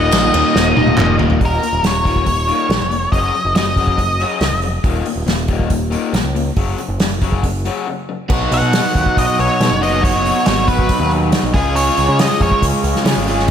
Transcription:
Already playing: D#1 D#2 A#2 D#3 D#5
0.11 A#1 D#2 A#2 D#3, snare, clap, ride
0.33 D#2 A#2 D#3, ride
0.54 D#1 D#2 A#2 D#3, snare
0.76 D#1 D#2 A#2 D#3, high tom
0.87 high tom
0.97 F1 D#2 A#2 D#3, clap, mid tom
1.19 D#1 D#2 A#2 D#3, floor tom
1.30 floor tom
1.39 D#1 D#2 A#2 D#3, kick, open hi-hat
1.45 A#4
1.61 D#2 A#2, open hi-hat
1.73 D#1
1.82 D#1 D#2 A#2, snare, open hi-hat
1.87 C#5
2.04 D#2 A#2 D#3, kick, open hi-hat
2.16 kick
2.26 D#2 A#2, kick, open hi-hat
2.47 D#2 A#2 D#3, open hi-hat
2.69 A#1 D#2 A#2, snare, open hi-hat
2.80 F1
2.90 D#2 A#2, open hi-hat
3.12 F#1 F#2 C#3 F#3 D#5, kick, open hi-hat
3.35 F#2 C#3, open hi-hat
3.45 F#1
3.55 F#1 F#2 C#3 D#5, snare, open hi-hat
3.77 F#2 C#3 F#3, kick, open hi-hat
3.88 kick
3.98 F#2 C#3, kick, open hi-hat
4.20 F#2 C#3 F#3, open hi-hat
4.41 C#2 F#2 C#3, snare, open hi-hat
4.52 F1
4.62 F#2 C#3, open hi-hat
4.84 D#1 D#2 A#2 D#3, kick, open hi-hat
5.06 D#2 A#2, open hi-hat
5.16 D#1
5.26 D#1 D#2 A#2, snare, open hi-hat
5.48 D#2 A#2 D#3, kick, open hi-hat
5.60 kick
5.70 D#2 A#2, kick, open hi-hat
5.90 D#2 A#2 D#3, open hi-hat
6.13 A#1 D#2 A#2, snare, open hi-hat
6.24 C#2
6.35 D#2 A#2, open hi-hat
6.57 F#1 F#2 C#3 F#3, kick, open hi-hat
6.78 F#2 C#3, open hi-hat
6.89 F#1
7.00 F#1 F#2 C#3, snare, open hi-hat
7.22 F#2 C#3 F#3, kick, open hi-hat
7.33 kick
7.43 F#2 C#3, kick, open hi-hat
7.65 F#2 C#3 F#3, open hi-hat
7.87 F#2 C#3
8.09 F#2 C#3
8.29 B1 B2 F#3 B3 D#4 F#4, kick, crash
8.51 B1 F#5, open hi-hat
8.62 B2
8.73 snare, open hi-hat
8.95 D#2, kick, open hi-hat
9.06 kick
9.17 B1 D#5, kick, open hi-hat
9.39 B1 C#5, open hi-hat
9.60 B2, snare, open hi-hat
9.71 F#1
9.81 B2 F#3 B3 D#4 F#4 D#5, open hi-hat
10.03 B2 F#3 B3 D#4 F#4 C#5, kick, open hi-hat
10.25 open hi-hat
10.46 G#1 C#5, snare, open hi-hat
10.68 B4, kick, open hi-hat
10.79 kick
10.89 kick, open hi-hat
11.00 D#2
11.11 open hi-hat
11.32 snare, open hi-hat
11.43 B1
11.54 C#2 C#3 G#3 C#4 F4 G#4, kick, open hi-hat
11.76 C#5, open hi-hat
11.97 C#2, open hi-hat
12.09 C#3
12.19 D#5, snare, open hi-hat
12.40 F2 C#5, kick, open hi-hat
12.52 kick
12.62 C#2, kick, open hi-hat
12.84 C#2, open hi-hat
12.96 snare
13.05 C#3 G#3 C#4 F4 G#4, snare, open hi-hat
13.16 G#1
13.27 C#3 G#3 C#4 F4 G#4, open hi-hat
13.39 snare

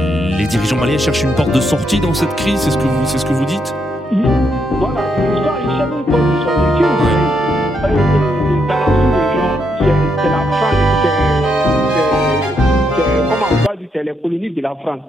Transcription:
Already playing: D#2 D#3 F3 A#3 F4 D#5 F5
0.30 D#5 G5
0.53 G#1 G#2 D#3 G#3 C4 G#4 C5 F5
0.76 D#1 D#2 D#3 G#3 C4 C5 D#5
0.80 G#4
1.01 C5 D#5
1.24 D#5 G5
1.36 F5 G#5
1.46 G1 G2 D3 G3 C4 F4 C5 D5 F5
1.82 F4 B4 D5
1.91 G1 G2 D3 G3 B3 F4
2.17 D#4 G4 C5
2.39 C2 C3 D#3 G3 C4 G4
2.61 G1 G2 D#3 G3 C4
2.65 G4
4.04 D#5
4.24 C2 C3 D#3 G3 C4 G4 D5
4.51 C5
4.71 G1 G2 D#3 G3 C4 G4 C5
4.96 G4 G#4 D#5
5.17 C2 C3 F3 G#3 C4 G4
5.43 D5
5.63 C2 C3 F3 G#3 C4 G4 A#4
5.91 C5
6.07 D2 D3 F3 A#3 F4 A#4
6.12 D5
6.46 A#4 D#5
6.56 D2 D3 F3 A#3 F4
6.82 A4 D5 F5
7.00 D2 D3 F3 A3 F4
7.47 A1 A2 D3 F3 A3 F4
7.74 E2 G5
7.78 E1
7.83 F1 F2
7.89 F#1 F#2
7.94 G1 G2 D3 G3 B3 G4 B4 D5 F5
8.20 D#5
8.40 D2 D3 G3 B3 G4
8.44 D5
8.68 A4 C5 F#5
8.87 F#1 F#2 D3 F#3 A3 C4 F#4
9.12 E5
9.34 F#1 F#2 D3 F#3 A3 C4 F#4 D5
9.59 E5
9.80 G1 G2 D3 G3 B3 G4 B4 D5 F5
10.17 B4 D5 G5
10.25 D2 D3 G3 B3 G4
10.51 D5 G5 B5
10.72 G1 G2 D3 G3 B3 G4
11.18 D2 D3 G3 B3 G4
11.42 C5 D#5 G5
11.64 C2 C3 D#3 G3 C4 G4
11.87 G#5 C6
12.10 G1 G2 D#3 G3 C4 G4 G5 A#5
12.41 F5 G#5
12.57 C2 C3 F3 G#3 C4 G#4 C5 G5
12.88 G#4 C5 D5 F5
13.05 C2 C3 F3 G#3 C4 G#4
13.26 D5 F5 A#5
13.50 A#1 A#2 D3 F3 A#3 F4

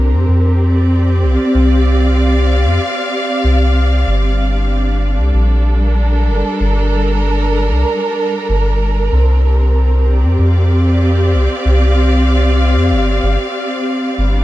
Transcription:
Already playing: C2 C4 D4 G4 A#4
0.13 F2
0.28 F2
0.62 D5
1.23 C2
1.29 F5
1.55 C2
2.65 F2
3.44 C2
4.07 G1 G3
4.28 D4
5.15 C2 A4
5.34 A#1
5.83 A#4
6.29 G1
6.60 G1
7.70 C2
8.49 G1
9.12 C2 C4
9.39 G4
10.08 D5
10.23 F2
10.39 F2
10.45 F5
11.34 C2
11.65 C2
12.76 F2
12.92 G1
13.23 G1
14.17 G1 G3
14.26 D4

